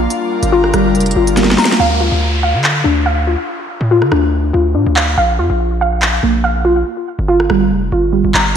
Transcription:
0.00 0.10 A#3 medium
0.00 1.75 D4 medium
0.00 0.10 F4 medium
0.00 1.76 F4 medium
0.00 0.10 F5 loud
0.10 1.78 G3 medium
0.10 1.78 A#4 medium
0.10 closed hi-hat medium
0.43 0.72 G1 loud
0.43 closed hi-hat medium
0.52 1.15 F4 loud
0.64 cross-stick medium
0.74 0.96 G1 loud
0.74 1.35 G3 medium
0.74 cross-stick loud
0.74 closed hi-hat medium
0.95 1.15 F1 loud
0.95 closed hi-hat soft
1.00 closed hi-hat medium
1.06 closed hi-hat medium
1.11 closed hi-hat medium
1.16 1.57 G1 loud
1.16 1.80 F4 medium
1.27 closed hi-hat medium
1.37 1.79 G3 medium
1.37 snare medium
1.37 closed hi-hat medium
1.44 snare medium
1.51 snare medium
1.58 1.79 A#5 medium
1.58 snare medium
1.58 open hi-hat medium
1.65 snare loud
1.72 snare loud
1.79 2.10 D2 loud
1.79 2.42 F5 loud
1.79 downlifter medium
2.00 3.26 F4 medium
2.12 2.55 D2 loud
2.43 3.05 F5 medium
2.54 2.83 D3 loud
2.64 clap loud
2.84 3.36 D2 loud
2.84 4.11 D4 medium
3.06 4.33 F5 loud
3.27 3.90 F4 medium
3.81 4.03 A2 loud
3.91 4.52 F4 loud
4.02 4.11 D3 loud
4.02 cross-stick medium
4.12 4.52 D2 loud
4.12 4.73 D4 medium
4.12 cross-stick loud
4.53 4.77 D2 loud
4.53 5.17 F4 medium
4.75 4.86 A2 loud
4.75 5.17 D4 medium
4.86 5.16 D2 loud
4.96 5.16 F5 medium
4.96 clap loud
5.17 5.40 A#1 loud
5.17 5.80 F5 loud
5.39 5.49 F2 loud
5.39 6.64 F4 medium
5.50 6.20 A#1 loud
5.81 6.43 F5 medium
6.02 clap loud
6.23 6.84 A#1 loud
6.23 6.86 A#3 medium
6.44 6.86 F5 loud
6.65 6.86 F4 medium
7.19 7.49 G1 loud
7.28 7.91 F4 loud
7.40 cross-stick medium
7.50 7.72 G1 loud
7.50 8.12 G3 medium
7.50 cross-stick loud
7.71 7.91 F1 loud
7.92 8.23 G1 loud
7.92 8.56 F4 medium
8.13 8.55 G3 medium
8.24 8.34 G1 loud
8.34 8.55 G1 loud
8.34 8.56 A#5 medium
8.34 clap loud

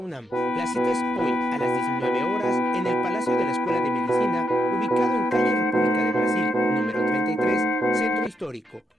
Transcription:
0.31 0.48 B2 soft
0.31 0.76 B3 soft
0.31 0.75 E4 soft
0.31 0.74 B4 soft
0.31 0.75 G5 soft
0.75 0.92 B2 soft
0.75 1.19 B3 soft
0.75 1.18 E4 soft
0.75 1.18 B4 soft
0.75 1.17 G5 soft
1.18 1.34 B2 soft
1.18 1.60 B3 soft
1.18 1.60 E4 soft
1.18 1.58 B4 soft
1.18 1.59 G5 soft
1.58 1.76 B2 soft
1.58 2.01 B3 soft
1.58 2.02 E4 soft
1.58 2.01 B4 soft
1.58 2.01 G5 soft
2.01 2.18 B2 soft
2.01 2.43 B3 soft
2.01 2.43 E4 soft
2.01 2.42 B4 soft
2.01 2.42 G5 soft
2.42 2.59 B2 soft
2.42 2.85 B3 soft
2.42 2.85 E4 soft
2.42 2.84 B4 soft
2.42 2.84 G5 soft
2.84 3.01 B2 soft
2.84 3.26 B3 soft
2.84 3.26 E4 soft
2.84 3.26 B4 soft
2.84 3.26 G5 soft
3.26 3.43 B2 soft
3.26 3.67 B3 soft
3.26 3.68 E4 soft
3.26 3.66 B4 soft
3.26 3.68 G5 soft
3.67 3.84 B2 soft
3.67 4.09 B3 soft
3.67 4.07 E4 soft
3.67 4.07 B4 soft
3.67 4.09 G5 soft
4.08 4.25 B2 soft
4.08 4.49 B3 soft
4.08 4.48 E4 soft
4.08 4.47 B4 soft
4.08 4.50 G5 soft
4.47 4.66 B2 soft
4.47 4.90 B3 soft
4.47 4.90 E4 soft
4.47 4.87 B4 soft
4.47 4.91 G5 soft
4.88 5.07 B2 soft
4.88 5.32 B3 soft
4.88 5.31 E4 soft
4.88 5.30 B4 soft
4.92 5.32 G5 soft
5.31 5.48 B2 medium
5.31 5.72 A3 soft
5.31 5.72 D#4 soft
5.31 5.71 C5 soft
5.31 5.73 F#5 soft
5.72 5.89 B2 soft
5.72 6.13 A3 medium
5.72 6.13 D#4 soft
5.72 6.12 C5 soft
5.72 6.13 F#5 soft
6.13 6.30 B2 soft
6.13 6.53 A3 soft
6.13 6.53 D#4 soft
6.13 6.53 C5 soft
6.13 6.53 F#5 soft
6.53 6.70 B2 soft
6.53 6.94 A3 soft
6.53 6.83 D#4 soft
6.53 6.92 C5 soft
6.53 6.78 F#5 soft
6.93 7.10 B2 soft
6.93 7.36 A3 soft
6.93 7.37 D#4 soft
6.93 7.25 C5 soft
6.97 7.38 F#5 soft
7.38 7.54 B2 soft
7.38 7.69 A3 soft
7.38 7.81 D#4 soft
7.38 7.80 C5 soft
7.38 7.81 F#5 soft
7.81 7.97 B2 soft
7.81 8.25 A3 soft
7.81 8.25 D#4 soft
7.81 8.25 C5 soft
7.81 8.25 F#5 soft

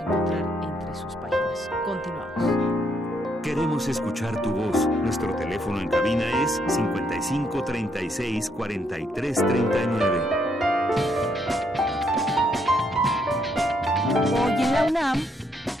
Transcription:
0.00 0.10 F4 soft
0.00 0.31 F5 soft
0.06 2.39 F2 medium
0.06 2.38 F3 soft
0.06 2.41 G#3 soft
0.06 2.41 D#4 soft
0.12 2.42 G4 medium
1.32 1.66 C5 medium
1.72 3.44 A#4 medium
2.36 4.70 A#2 medium
2.36 4.71 F3 soft
2.43 4.73 C4 soft
2.43 4.74 D4 soft
2.48 4.75 G#4 medium
3.57 4.32 A#4 medium
3.96 4.56 C5 soft
4.36 4.96 D5 soft
4.73 9.37 D#2 soft
4.73 9.38 D#3 soft
4.73 9.38 C4 soft
4.73 9.37 F4 medium
4.73 6.67 G4 medium
5.93 6.28 C5 medium
6.33 8.07 A#4 medium
6.66 9.37 F3 soft
6.66 9.38 D4 soft
6.66 9.38 G4 soft
9.37 14.08 G2 medium
9.37 14.06 G3 soft
9.37 14.09 B3 soft
9.37 14.09 F4 medium
9.37 10.88 A4 medium
9.43 9.79 B4 medium
9.71 10.13 C5 medium
10.01 10.26 D5 medium
10.31 10.51 D#5 medium
10.61 10.97 F5 medium
10.89 11.31 A4 medium
11.16 11.43 D5 medium
11.47 11.68 F5 medium
11.79 12.15 G5 medium
12.08 12.50 A5 medium
12.37 12.63 A#5 medium
12.68 12.88 C6 medium
12.96 13.33 B5 medium
13.27 13.68 D5 soft
13.56 13.81 F5 medium
13.87 14.06 A5 medium
14.05 14.88 C3 soft
14.05 14.88 G3 soft
14.10 14.88 D4 soft
14.10 14.88 E4 soft
14.15 14.88 A4 soft
14.15 14.51 G5 medium
14.46 14.86 F5 medium
14.73 14.88 E5 medium

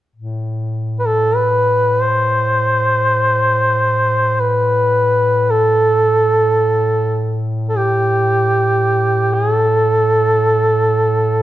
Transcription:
0.15 11.42 A2 soft
1.00 1.08 B4 soft
1.07 1.37 A4 medium
1.36 2.04 B4 medium
2.02 4.42 C5 medium
4.40 5.52 B4 medium
5.51 7.46 A4 medium
7.69 7.79 A4 medium
7.77 9.35 G4 medium
9.33 9.52 G#4 medium
9.52 11.42 A4 medium

